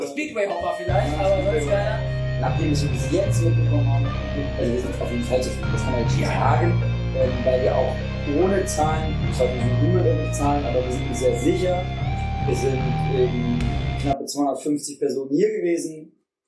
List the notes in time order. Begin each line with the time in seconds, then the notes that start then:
0.51 D#5
0.88 C1 C2 F5
1.67 D#5
2.47 D1 D2 C5
2.87 C1 C2
3.26 A#1 A#2
3.67 C5
4.05 C1 C2 D#5
4.61 D5
4.84 C5
5.63 D1 D2 A#4
6.04 C1 C2
6.44 A#1 A#2
6.82 C5
7.22 C1 C2 D#5
8.01 C5
8.42 D#5
8.80 D1 D2 F5
9.22 C1 C2
9.60 A#1 A#2 D#5
10.00 D#5
10.40 C1 C2 F5
11.99 D1 D2 G5
12.40 C1 C2
12.79 D#1 D#2
13.18 F5
13.60 C1 C2, kick, ride
14.00 ride